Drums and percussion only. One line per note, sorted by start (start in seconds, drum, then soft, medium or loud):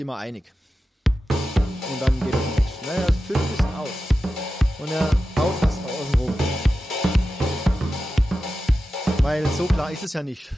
1.06 kick loud
1.30 open hi-hat medium
1.30 low conga medium
1.56 kick medium
1.56 high conga medium
1.82 open hi-hat medium
2.07 kick loud
2.21 high conga medium
2.32 open hi-hat loud
2.32 low conga medium
2.58 kick medium
2.83 open hi-hat medium
2.97 high conga medium
3.08 kick loud
3.35 open hi-hat medium
3.35 low conga medium
3.59 kick loud
3.59 high conga medium
3.85 open hi-hat loud
4.10 kick loud
4.24 high conga medium
4.36 open hi-hat medium
4.61 kick medium
4.87 open hi-hat loud
5.00 high conga medium
5.12 kick loud
5.37 open hi-hat loud
5.37 low conga medium
5.62 kick medium
5.62 high conga medium
5.88 open hi-hat medium
6.14 kick loud
6.28 high conga medium
6.39 open hi-hat loud
6.39 low conga medium
6.65 kick medium
6.90 open hi-hat loud
7.04 high conga medium
7.15 kick loud
7.40 open hi-hat loud
7.40 low conga medium
7.66 kick loud
7.66 high conga medium
7.81 low conga medium
7.92 open hi-hat loud
8.18 kick loud
8.31 high conga medium
8.43 open hi-hat medium
8.69 kick medium
8.93 open hi-hat medium
9.07 high conga medium
9.19 kick loud
9.45 open hi-hat medium
9.45 low conga medium
9.70 kick medium
9.70 high conga medium
9.95 open hi-hat medium